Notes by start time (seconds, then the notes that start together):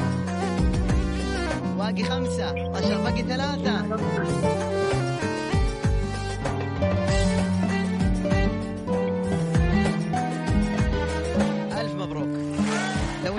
Already playing: F#2
0.02 F#3 B4
0.41 B3 G#4
0.83 D4
1.23 B3
1.64 F#3
2.02 F2 B4
2.45 F3
2.83 G#3 D5
3.24 D4
3.43 C#5
3.63 G#3 G#4
4.02 F3 B4
4.43 F#2 D5
4.82 C#3 C#5
5.22 A3 A4
5.63 C#4
6.03 A3
6.42 C#3
6.82 F#2 D5
6.91 E5
6.96 D5
7.24 F#3
7.63 A3 E5
8.04 D4
8.25 D5
8.44 A3 A4
8.87 F#3 B4
9.32 E3 E5
9.73 G#3
10.13 B3 F#5
10.54 G#3
10.73 E5
10.93 G#4 B4
11.35 G#3 C#5
11.76 D3 D5
12.19 D4
12.58 G#3 E5
13.02 E4
13.23 C#5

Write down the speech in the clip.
باقي خمسة. باقي ثلاثة. ألف مبروك. لو